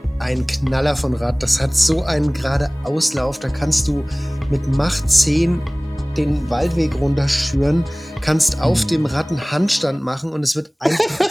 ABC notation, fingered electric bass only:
X:1
M:4/4
L:1/8
Q:"Swing 16ths" 1/4=96
K:G#m
V:1 name="Fingered electric bass" clef=bass
C,,3 C,,2 C,,3- | C,, z2 C,,2 C,,2 G,,, | C,,3 C,,2 C,,3- | C,, z2 C,, z4 |]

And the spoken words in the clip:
ein Knaller von Rad. Das hat so einen gerade Auslauf. Da kannst du mit Macht 10 den Waldweg runterschüren, kannst auf Mhm. dem Rad einen Handstand machen und es wird einfach,